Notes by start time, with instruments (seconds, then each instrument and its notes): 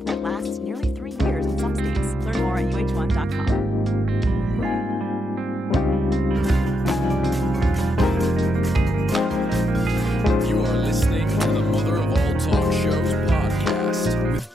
Already playing: reed electric piano G#3 C#4 D#4 F4 G4 A#4
0.06 reed electric piano G#3 C#4 D#4 F4, cross-stick, closed hi-hat
0.12 reed electric piano C5
0.45 closed hi-hat
0.83 kick, closed hi-hat
1.20 fingered electric bass C#2, clean electric guitar C#3, reed electric piano G#3 C4 D#4, kick, closed hi-hat
1.24 reed electric piano F4 G4
1.58 clean electric guitar A#3, closed hi-hat
1.78 clean electric guitar C4
1.95 fingered electric bass C2, clean electric guitar G3, kick, closed hi-hat
2.33 reed electric piano G3 C4 D#4, clean electric guitar F4, cross-stick, closed hi-hat
2.37 fingered electric bass C2, reed electric piano F4 A#4
2.72 clean electric guitar G3, closed hi-hat
3.10 fingered electric bass G1, clean electric guitar A#3, kick, closed hi-hat
3.31 clean electric guitar C4
3.47 fingered electric bass G#1, clean electric guitar G#2, reed electric piano A#3 C4 D#4 F4, kick, closed hi-hat
3.52 reed electric piano G4
3.86 clean electric guitar A#3, closed hi-hat
4.08 clean electric guitar C4
4.22 fingered electric bass A#1, kick, closed hi-hat
4.27 clean electric guitar G3
4.59 reed electric piano A#3 C4 D#4, clean electric guitar F4
4.63 reed electric piano F4 G#5
5.01 clean electric guitar G3
5.37 clean electric guitar C4
5.70 clean electric guitar C#3, reed electric piano G3 C4 D#4, kick, closed hi-hat
5.75 fingered electric bass C#2, reed electric piano F4 G4
5.92 clean electric guitar G3
6.12 clean electric guitar C4, closed hi-hat
6.31 clean electric guitar G3
6.48 fingered electric bass C2, clean electric guitar F4, kick, closed hi-hat
6.66 clean electric guitar G3
6.85 clean electric guitar C#3, reed electric piano F3 C4 D#4, clap, closed hi-hat
6.89 reed electric piano F4 G#5
7.04 clean electric guitar G3
7.23 clean electric guitar C4, closed hi-hat
7.42 clean electric guitar G3
7.61 fingered electric bass E1, clean electric guitar F4, kick, closed hi-hat
7.79 clean electric guitar G3
7.98 fingered electric bass F1, clean electric guitar F3, reed electric piano G#3 C4 D#4, kick, closed hi-hat
8.02 reed electric piano G4 A#4
8.17 clean electric guitar A#3
8.36 clean electric guitar D#4, closed hi-hat
8.55 clean electric guitar A#3
8.75 fingered electric bass G1, clean electric guitar G#4, kick, closed hi-hat
8.94 clean electric guitar A#3
9.12 clean electric guitar F3, reed electric piano G#3 C4 D#4, muted fingered electric bass stroke, clap, closed hi-hat
9.16 reed electric piano C5 G5
9.31 clean electric guitar A#3
9.49 fingered electric bass A#1, clean electric guitar D#4, closed hi-hat
9.68 clean electric guitar A#3
9.87 clean electric guitar G#4, closed hi-hat
10.05 clean electric guitar A#3
10.25 fingered electric bass A#1, clean electric guitar A#2, reed electric piano G#3 C#4 D#4 F4, kick, closed hi-hat
10.30 reed electric piano C5
10.44 clean electric guitar D#3
10.64 clean electric guitar G#3, closed hi-hat
10.83 clean electric guitar D#3
11.02 fingered electric bass G#1, clean electric guitar C#4, kick, closed hi-hat
11.20 clean electric guitar D#3
11.37 clean electric guitar A#2, reed electric piano G#3 C4 D#4 F4, closed hi-hat
11.42 reed electric piano C#4 C5, clap
11.59 clean electric guitar D#3
11.78 clean electric guitar G#3, closed hi-hat
11.97 clean electric guitar D#3
12.15 fingered electric bass E1, clean electric guitar C#4, kick, closed hi-hat
12.35 clean electric guitar D#3
12.52 fingered electric bass F1, clean electric guitar F3, reed electric piano G#3 D#4 F4, kick, closed hi-hat
12.56 reed electric piano G4 C5
12.74 clean electric guitar G#3
12.91 clean electric guitar D#4, closed hi-hat
13.12 clean electric guitar G#3
13.28 fingered electric bass G1, clean electric guitar G4, kick, closed hi-hat
13.50 clean electric guitar G#3
13.66 clean electric guitar F3, reed electric piano G#3 D#4 F4, muted fingered electric bass stroke, clap, closed hi-hat
13.70 reed electric piano G4 C5
13.87 clean electric guitar G#3
14.05 fingered electric bass A#1, clean electric guitar D#4, closed hi-hat
14.25 clean electric guitar G#3